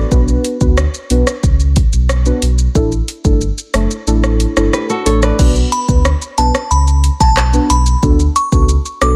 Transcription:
0.11 0.37 B1 loud
0.11 0.57 B3 medium
0.11 0.57 D4 medium
0.11 0.57 F#4 medium
0.11 0.57 B4 loud
0.11 kick loud
0.11 shaker medium
0.28 shaker medium
0.45 closed hi-hat medium
0.45 shaker soft
0.61 0.87 D2 loud
0.61 0.77 B3 medium
0.61 0.77 D4 medium
0.61 0.77 F#4 medium
0.61 0.77 B4 medium
0.61 kick medium
0.61 shaker medium
0.77 cross-stick loud
0.77 shaker medium
0.94 shaker soft
1.10 1.23 B1 medium
1.10 1.26 B3 medium
1.10 1.26 D4 medium
1.10 1.27 F#4 medium
1.10 1.27 B4 medium
1.10 closed hi-hat medium
1.10 shaker medium
1.27 cross-stick medium
1.27 shaker medium
1.43 1.82 C#2 loud
1.43 kick medium
1.43 shaker medium
1.60 shaker soft
1.76 kick loud
1.76 closed hi-hat medium
1.76 shaker medium
1.93 2.32 B1 loud
1.93 shaker medium
2.09 cross-stick loud
2.09 shaker medium
2.26 2.42 B3 medium
2.26 2.42 D4 medium
2.26 2.42 F#4 medium
2.26 2.42 B4 medium
2.26 shaker medium
2.42 2.68 B1 medium
2.42 closed hi-hat loud
2.42 shaker medium
2.58 shaker medium
2.75 3.01 A1 loud
2.75 2.91 A3 medium
2.75 2.91 D4 medium
2.75 2.91 E4 medium
2.75 2.91 A4 loud
2.75 kick loud
2.75 shaker medium
2.92 shaker soft
3.08 closed hi-hat medium
3.08 shaker soft
3.24 3.51 G1 medium
3.24 3.41 A3 medium
3.24 3.41 D4 medium
3.24 3.41 E4 medium
3.24 3.41 A4 medium
3.24 kick medium
3.24 shaker medium
3.41 shaker medium
3.58 shaker medium
3.74 3.87 F#1 medium
3.74 3.90 A3 medium
3.74 3.90 D4 medium
3.74 3.90 E4 medium
3.74 3.90 A4 medium
3.74 cross-stick medium
3.74 closed hi-hat medium
3.74 shaker medium
3.91 shaker medium
4.07 4.46 A1 loud
4.07 4.53 A3 loud
4.07 4.53 D4 medium
4.07 4.53 E4 medium
4.07 4.53 A4 loud
4.07 shaker medium
4.24 cross-stick medium
4.24 shaker soft
4.40 closed hi-hat medium
4.40 shaker soft
4.56 4.70 G1 medium
4.56 5.02 A3 medium
4.56 5.02 D4 medium
4.56 5.02 E4 medium
4.56 5.02 A4 medium
4.56 cross-stick loud
4.56 shaker medium
4.73 4.89 G4 medium
4.73 4.89 B4 medium
4.73 cross-stick medium
4.73 shaker medium
4.90 5.06 F#4 medium
4.90 5.05 A4 medium
4.90 shaker medium
5.06 5.32 A1 medium
5.06 5.36 A3 medium
5.06 5.36 D4 medium
5.06 5.36 E4 medium
5.06 5.37 A4 medium
5.06 5.22 A4 medium
5.06 5.22 C#5 medium
5.06 closed hi-hat medium
5.06 shaker medium
5.22 5.54 B4 medium
5.22 5.54 D5 medium
5.22 cross-stick medium
5.22 shaker medium
5.39 5.65 B1 loud
5.39 5.84 B3 medium
5.39 5.85 D4 medium
5.39 5.85 F#4 medium
5.39 5.85 B4 loud
5.39 kick loud
5.39 crash loud
5.39 shaker medium
5.56 shaker medium
5.72 5.86 B5 medium
5.72 closed hi-hat medium
5.72 shaker medium
5.88 6.14 D2 medium
5.88 6.04 B3 medium
5.88 6.04 D4 medium
5.88 6.05 F#4 medium
5.88 6.05 B4 medium
5.88 kick loud
5.88 shaker medium
6.05 cross-stick loud
6.05 shaker medium
6.22 shaker medium
6.38 6.51 B1 medium
6.38 6.54 B3 medium
6.38 6.54 D4 medium
6.38 6.54 F#4 medium
6.38 6.54 B4 medium
6.38 6.51 A5 medium
6.38 closed hi-hat medium
6.38 shaker medium
6.55 cross-stick medium
6.55 shaker medium
6.71 7.10 C#2 loud
6.71 6.84 B5 medium
6.71 shaker medium
6.88 shaker soft
7.04 closed hi-hat medium
7.04 shaker medium
7.20 7.59 B1 loud
7.20 7.34 A5 medium
7.20 kick loud
7.20 shaker medium
7.37 cross-stick loud
7.37 clap loud
7.37 shaker medium
7.53 7.69 B3 medium
7.53 7.69 D4 medium
7.53 7.69 F#4 medium
7.53 7.70 B4 medium
7.53 shaker medium
7.70 7.96 B1 loud
7.70 7.83 B5 medium
7.70 closed hi-hat loud
7.70 shaker medium
7.86 shaker medium
8.03 8.29 D2 loud
8.03 8.19 B3 medium
8.03 8.19 D4 medium
8.03 8.19 F#4 medium
8.03 8.19 A4 loud
8.03 kick loud
8.03 shaker medium
8.20 shaker medium
8.36 8.49 C#6 medium
8.36 closed hi-hat medium
8.36 shaker medium
8.52 8.78 C#2 loud
8.52 8.68 B3 medium
8.52 8.68 D4 medium
8.52 8.68 F#4 medium
8.52 8.68 A4 medium
8.52 kick loud
8.52 shaker medium
8.69 shaker medium
8.86 shaker medium
9.01 9.15 B1 loud
9.01 9.16 B3 medium
9.01 9.16 D4 medium
9.01 9.16 F#4 medium
9.01 9.16 A4 medium
9.01 9.15 D6 medium
9.01 cross-stick loud
9.01 closed hi-hat medium
9.01 shaker medium

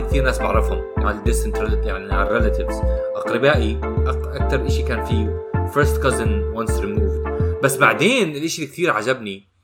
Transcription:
0.11 0.50 A1 loud
0.11 0.22 C5 medium
0.39 0.51 A3 medium
0.39 0.51 C4 medium
0.39 0.52 E4 medium
0.39 0.52 C5 medium
0.54 0.80 A#1 medium
0.54 0.65 A4 medium
0.69 1.09 G4 medium
0.96 1.10 C2 medium
0.96 1.08 A3 medium
0.96 1.08 C4 medium
0.96 1.09 E4 medium
0.96 1.09 A4 medium
1.26 1.64 A1 loud
1.26 1.37 A4 loud
1.53 1.65 A3 medium
1.53 1.66 C4 medium
1.53 1.66 E4 medium
1.53 1.65 A4 medium
1.53 1.66 A4 medium
1.69 1.94 A1 loud
1.69 1.80 A4 medium
2.11 2.24 G1 loud
2.11 2.22 A3 medium
2.11 2.23 C4 medium
2.11 2.23 E4 medium
2.11 2.23 A4 medium
2.11 2.23 C5 medium
2.26 2.37 C5 medium
2.40 2.78 A1 loud
2.40 2.51 A4 medium
2.68 2.80 A3 medium
2.68 2.80 C4 medium
2.68 2.80 E4 medium
2.68 2.80 A4 medium
2.83 2.96 A#1 medium
2.83 2.94 C5 medium
2.97 3.37 C5 medium
3.25 3.37 A3 medium
3.25 3.37 C4 medium
3.25 3.37 E4 medium
3.25 3.38 A4 medium
3.54 3.92 D2 loud
3.54 3.65 G4 medium
3.82 3.94 A3 medium
3.82 3.94 D4 medium
3.82 3.94 F4 medium
3.82 3.94 A4 medium
3.82 3.95 A4 medium
3.97 4.35 D2 loud
3.97 4.08 A4 medium
4.39 4.65 C2 medium
4.39 4.51 A3 medium
4.39 4.51 D4 medium
4.39 4.52 F4 medium
4.39 4.51 G4 medium
4.39 4.52 A4 medium
4.54 4.65 A4 medium
4.69 5.07 D2 loud
4.69 4.80 A4 medium
4.96 5.08 A3 medium
4.96 5.08 D4 medium
4.96 5.09 F4 medium
4.96 5.09 A4 medium
5.11 5.37 E2 medium
5.11 5.22 G4 medium
5.26 5.66 A4 medium
5.53 5.67 F2 medium
5.53 5.65 A3 medium
5.53 5.66 D4 medium
5.53 5.66 F4 medium
5.53 5.66 A4 medium
5.83 6.21 D2 loud
5.83 5.94 A4 loud
6.11 6.22 A3 medium
6.11 6.23 D4 medium
6.11 6.23 F4 medium
6.11 6.22 G4 medium
6.11 6.23 A4 medium
6.26 6.51 D2 loud
6.26 6.37 A4 medium
6.68 6.81 C2 medium
6.68 6.80 A3 medium
6.68 6.80 D4 medium
6.68 6.80 F4 medium
6.68 6.80 A4 medium
6.83 6.94 G4 medium
6.97 7.35 D2 loud
6.97 7.08 A4 medium
7.25 7.37 A3 medium
7.25 7.37 D4 medium
7.25 7.37 F4 medium
7.25 7.37 A4 medium
7.40 7.53 E2 medium
7.40 7.51 A4 medium
7.69 7.80 G4 medium
7.82 7.94 A3 medium
7.82 7.94 D4 medium
7.82 7.94 F4 medium
7.82 7.95 C5 medium
7.97 8.03 A4 medium

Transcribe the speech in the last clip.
كثير ناس بعرفهم. على ال distant يعني على ال relatives أقربائي أكثر شيء كان فيه فيرست كازن وانس ريموفد بس بعدين الشيء اللي كثير عجبني